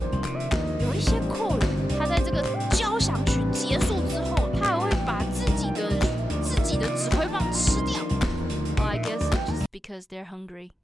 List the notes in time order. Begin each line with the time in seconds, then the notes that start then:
Already playing: D#3 F3 A#3 D4 D#4 F4 A#4
0.00 C5
0.12 C2, closed hi-hat
0.24 C3, clap, closed hi-hat
0.34 E5
0.40 closed hi-hat
0.51 D#2 F3 D4 D#4 A#4 D#5, kick, snare, clap
0.67 closed hi-hat
0.80 G1, open hi-hat
0.95 closed hi-hat
1.06 A1 C3 G3 C4 D4 G4 C5 D5, kick, closed hi-hat
1.22 closed hi-hat
1.34 closed hi-hat
1.49 A1, closed hi-hat
1.62 G1, kick, snare, clap
1.77 closed hi-hat
1.89 C2 D5, closed hi-hat
2.05 closed hi-hat
2.17 C5, kick, closed hi-hat
2.32 A1
2.44 A2, clap, closed hi-hat
2.54 G5
2.60 closed hi-hat
2.72 A5, kick, snare, clap
2.88 closed hi-hat
3.00 G1, closed hi-hat
3.15 closed hi-hat
3.26 A1 G3 C4 D4 F#4 B4, kick, closed hi-hat
3.55 closed hi-hat
3.70 A1, closed hi-hat
3.82 E2, kick, snare, clap
3.98 closed hi-hat
4.10 C2 E5, closed hi-hat
4.25 closed hi-hat
4.37 D5, kick, closed hi-hat
4.53 A1
4.64 A2, clap, closed hi-hat
4.75 A5
4.80 closed hi-hat
4.92 A1 G5, kick, snare, clap
5.08 closed hi-hat
5.20 B1, closed hi-hat
5.35 closed hi-hat
5.46 C2 D#3 F3 A#3 D4 D#4 F4 A#4 A#5, kick, closed hi-hat
5.63 G5
5.75 D#5, closed hi-hat
5.90 C2 D5, closed hi-hat
6.02 A#1 D#5, kick, snare, clap
6.18 E5, closed hi-hat
6.30 D2 D5, closed hi-hat
6.45 C5, closed hi-hat
6.57 E5, kick, closed hi-hat
6.72 C2 D5, closed hi-hat
6.84 C3 D5, clap, closed hi-hat
7.00 D#5, closed hi-hat
7.12 G5, kick, snare, clap
7.27 A5, closed hi-hat
7.39 A#1 A#5, closed hi-hat
7.55 C6, closed hi-hat
7.67 C2 F3 D4 D#4 A#4, kick, closed hi-hat
7.95 closed hi-hat
8.10 C2, closed hi-hat
8.22 E2, kick, snare, clap
8.37 closed hi-hat
8.50 D2, closed hi-hat
8.65 closed hi-hat
8.77 C3 D#5, kick, closed hi-hat
8.93 A#2 E5
9.05 D5, clap, closed hi-hat
9.20 D2, closed hi-hat
9.32 G5, kick, snare, clap
9.48 D#2 A#5
9.60 C2, open hi-hat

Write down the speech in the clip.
有一些阔鱼，它在这个交响曲结束之后，它还会把自己的自己的指挥棒吃掉。Oh, I guess it's just because they're hungry.